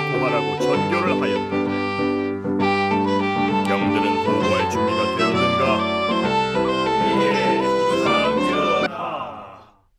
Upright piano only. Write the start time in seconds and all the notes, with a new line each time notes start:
Already playing: D3
0.13 C4 D4 F#4
0.60 C4 D4 F#4
0.75 G2
1.05 G3 B3 D4
1.52 G3 B3 D4
1.66 G2
1.98 G3 B3 D4
2.44 G3 B3 D4
2.59 G2
2.91 G3 A3 D4
3.35 G3 A3 D4
3.50 G2
3.81 G3 A3 D4
4.27 G3 A3 D4
4.42 F#2
4.72 F#3 A3 E4
5.19 F#3 A3 E4
5.33 F#2
5.65 F#3 A3 E4
6.08 F#3 A3 E4
6.23 C2
6.54 G3 C4 E4
7.00 G3 C4 E4
7.14 C2
7.45 G3 C4 E4
7.90 G3 C4 E4
8.05 D2
8.35 F#3 C4 D4
8.81 F#3 C4 D4